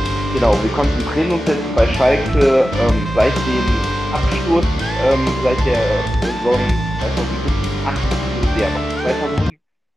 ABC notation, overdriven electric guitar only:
X:1
M:4/4
L:1/8
Q:"Swing" 1/4=126
K:Am
V:1 name="Overdriven electric guitar" clef=bass
[G,,D,G,] [C,G,C]2 [D,A,D]4 [^D,_B,^D] | [A,,E,A,] [A,,E,] z [G,,D,G,] [A,,E,] [C,G,C]2 [G,,D,G,]- | [G,,D,G,] [C,G,C]2 [D,A,D] [A,,E,A,] [C,G,C]2 [D,A,D] | [A,,E,A,] [A,,E,] z [G,,D,G,] [A,,E,] [C,G,C]2 [G,,D,G,]- |
[G,,D,G,] [C,G,C]2 [D,A,D]4 [^D,_B,^D] |]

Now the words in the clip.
Genau, wir konzentrieren uns jetzt bei Schalke ähm, seit den Absturz ähm, seit der Saison 2017, 18, wo sie ja noch Zweiter wurden.